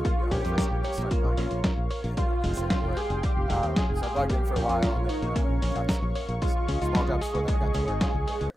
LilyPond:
<<
  \new Staff \with { instrumentName = "Analog synth pad" } { \time 4/4 \key bes \dorian \tempo 4 = 113 << { <f'' des'''>1 | <g'' c'''>1 | des'''1~ | des'''1 | } \\ { <bes' des''>1 | r1 | <bes' des''>1 | <aes' ees''>1 | } >> }
  \new Staff \with { instrumentName = "Analog synth lead" } { \time 4/4 \key bes \dorian f'8 g'4. f'4. r8 | f'8. f'8. aes'8 g'4 aes'4 | g'8. f'8. ees'8 des'4 r4 | f'8. f'8. aes'2~ aes'8 | }
  \new Staff \with { instrumentName = "Clean electric guitar" } { \time 4/4 \key bes \dorian bes16 r16 des'16 f'16 bes'16 r16 des''16 bes16 bes16 r16 des'16 f'16 bes'16 r16 des''16 bes16 | g16 r16 aes16 c'16 f'16 r16 g'16 g16 g16 r16 aes16 c'16 f'16 r16 g'16 g16 | bes16 r16 des'16 f'16 bes'16 r16 des''16 bes16 bes16 r16 des'16 f'16 bes'16 r16 des''16 bes16 | aes16 r16 des'16 ees'16 f'16 r16 aes'16 aes16 aes16 r16 des'16 ees'16 f'16 r16 aes'16 aes16 | }
  \new Staff \with { instrumentName = "Fingered electric bass" } { \clef bass \time 4/4 \key bes \dorian r8 bes,,16 f,16 r16 bes,,16 r16 bes,,16 r16 bes,,16 bes,,16 bes,,16 r16 bes,,16 r16 bes,,16 | r8 f,,16 f,,16 r16 f,,16 r16 f,,16 r16 f,,16 f,,16 ees,16 r16 f,,16 r16 f,,16 | r8 bes,,16 f,16 r16 bes,,16 r16 bes,,16 r16 bes,,16 bes,,16 bes,,16 r16 bes,,16 r16 bes,,16 | r8 des,16 des,16 r16 des,16 r16 des,16 r16 des,16 des,16 aes,,16 r16 des,16 r16 des,16 | }
  \new DrumStaff \with { instrumentName = "Drums" } \drummode { \time 4/4 <hh bd>8 <hho bd>16 hh16 <hh bd sn>8 hho16 hh16 <hh bd>8 hho16 hh16 <hh bd sn>8 hho16 hh16 | <hh bd>8 hho16 hh16 <hh bd sn>8 hho16 hh16 <hh bd>8 hho16 hh16 <hh bd sn>8 hho16 hh16 | <hh bd>8 <hho bd>16 hh16 <hh bd sn>8 hho16 hh16 <hh bd>8 hho16 hh16 <hh bd sn>8 hho16 hh16 | <hh bd>8 hho16 hh16 <hh bd sn>8 hho16 hh16 <hh bd>8 hho16 hh16 <hh bd sn>8 hho16 hh16 | }
>>